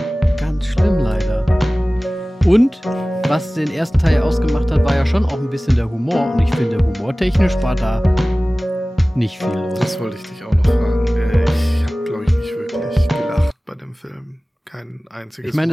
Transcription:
Already playing: A#3 G#4 B4 C#5 D5
0.00 D5
0.22 G#1, kick, snare
0.37 G1, closed hi-hat
0.77 F#1 F#3 F#4 A#4 C#5 D#5, kick, closed hi-hat
1.20 closed hi-hat
1.48 G#1 F#3 F#4 A#4 D#5, kick
1.61 A#1, snare, clap, closed hi-hat
2.02 C#5, closed hi-hat
2.41 kick, closed hi-hat
2.83 F#3 F#4 A#4 C#5 D#5, closed hi-hat
3.24 snare, clap, closed hi-hat
3.67 closed hi-hat
3.94 B1, kick
4.06 A#1 A#3 B3 G#4 A#4, kick, closed hi-hat
4.11 D5
4.48 closed hi-hat
4.75 B1 A#3 G#4 A#4 B4 D5, kick
4.88 D2, snare, clap, closed hi-hat
5.30 G#4, closed hi-hat
5.69 kick, closed hi-hat
6.11 A#3 B3 G#4, closed hi-hat
6.15 F5
6.39 kick
6.53 A#4, snare, clap, closed hi-hat
6.79 kick
6.95 closed hi-hat
7.22 G1
7.35 F#1 F#3 F#4 C#5, kick, closed hi-hat
7.39 A#4 D#5
7.77 closed hi-hat
8.04 G#1 F#3 F#4 A#4 D#5, kick
8.17 A#1, snare, clap, closed hi-hat
8.59 C#5, closed hi-hat
8.98 kick, closed hi-hat
9.40 F#3 F#4 A#4 C#5 D#5, closed hi-hat
9.82 snare, clap, closed hi-hat
10.24 closed hi-hat
10.52 B1, kick
10.64 A#1 A#3 B3 G#4 A#4 D5, kick, closed hi-hat
11.07 closed hi-hat
11.32 B1 A#3 G#4 A#4 B4 C#5, kick
11.41 D5
11.47 D2, snare, clap, closed hi-hat
11.88 G#4, closed hi-hat
12.28 kick, closed hi-hat
12.32 A#4
12.69 A#3 G#4 D5, closed hi-hat
12.74 B4 C#5
12.81 D5
12.97 kick
13.10 D4 A#4 D5, snare, clap, closed hi-hat
13.38 kick, snare

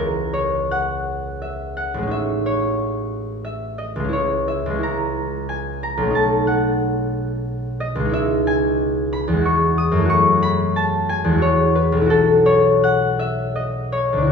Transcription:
Already playing: C#2 G#3 C#4 E4 A#4 E5
0.33 C#5
0.71 F#5
1.42 E5
1.77 F#5
1.94 A1
1.98 G#3
2.02 C#4
2.07 D#4
2.11 E5
2.46 C#5
3.45 E5
3.78 D#5
3.96 C#2 G#3
4.04 C#4
4.09 E4
4.13 C#5
4.48 E5
4.66 C#2
4.70 G#3
4.75 C#4 E4
4.83 A#5
5.49 G#5
5.83 A#5
5.97 B1
6.02 A3
6.06 C#4
6.10 D#4
6.15 A5
6.47 F#5
7.80 D#5
7.95 C#2
8.00 G#3
8.05 D#4
8.09 E4
8.13 E5
8.47 G#5
9.13 B5
9.28 E2
9.33 G#3
9.37 E4
9.41 F#4
9.45 C#6
9.78 D#6
9.92 F#2
9.97 A3 E4
10.05 F#4
10.10 C#6
10.43 B5
10.76 A5
11.09 G#5
11.24 E2
11.29 G#3
11.33 E4
11.38 F#4 C#5
11.75 B4
11.92 B1
11.97 C#4
12.01 E4
12.06 F#4
12.10 A4
12.46 C#5
12.84 F#5
13.19 E5
13.56 D#5
13.92 C#5
14.13 D2
14.17 D4
14.22 E4
14.27 F#4

